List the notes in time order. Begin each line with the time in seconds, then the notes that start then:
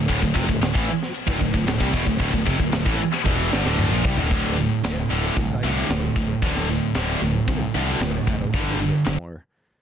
0.08 D1 D2 A2, kick, crash
0.21 D1 D2 A2, kick
0.34 F1 F2 C3, kick
0.48 D1 D2 A2, kick
0.61 D1 D2 A2, snare, crash
0.74 A1 A2 E3, kick
1.03 snare
1.14 crash
1.27 D1 D2 A2, kick
1.41 D1 D2 A2, kick
1.54 D1 D2 A2, kick
1.67 D1 D2 A2, snare, crash
1.80 C2 C3 G3, kick
1.93 E1 E2 B2, kick
2.06 D1 D2 A2, kick
2.20 D1 D2 A2, kick, crash
2.33 D1 D2 A2, kick
2.46 F1 F2 C3, kick
2.59 D1 D2 A2, kick
2.72 D1 D2 A2, snare, crash
2.86 A1 A2 E3, kick
3.13 snare
3.25 E1 E2 B2 E3, kick
3.51 G1 G2 D3, snare
3.65 D1 D2 A2 D3, snare
3.78 mid tom
3.91 A#1 A#2 F3
4.04 C2 C3 G3, kick
4.17 D1 D2 A2, floor tom
4.30 D1 D2 A2 D3, kick, open hi-hat
4.58 D2 A2
4.84 D1 D2 A2, snare, open hi-hat
5.10 D1 D2 A2 D3
5.36 C2 D2 A2, kick, open hi-hat
5.63 C2 D2 A2 D3
5.90 D1 D2 A2, snare, open hi-hat
6.16 D1 D2 A2, kick
6.42 D1 D2 A2 D3, kick, open hi-hat
6.57 snare
6.69 D2 A2
6.94 D1 D2 A2 D3, snare, open hi-hat
7.22 D1 D2 A2
7.48 C2 D2 A2, kick, open hi-hat
7.74 C2 D2 A2 D3
8.00 D1 D2 A2, snare, open hi-hat
8.27 F1 D2 A2, kick
8.54 G1 G2 D3 G3, kick, open hi-hat
8.80 G2 D3
9.06 G1 G2 D3, snare, open hi-hat